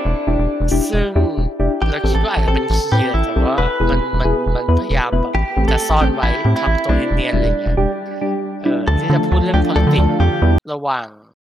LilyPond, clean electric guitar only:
\new Staff \with { instrumentName = "Clean electric guitar" } { \time 4/4 \key a \minor \tempo 4 = 136 d'4. r2 r8 | g'8. a'8. a'4 g'8 e'4 | b'2.~ b'8 r8 | g'8. a'8. g'8 e'8. e'8. d'8~ |
d'4. r2 r8 | a'4. g'8 a'4 g'4 | }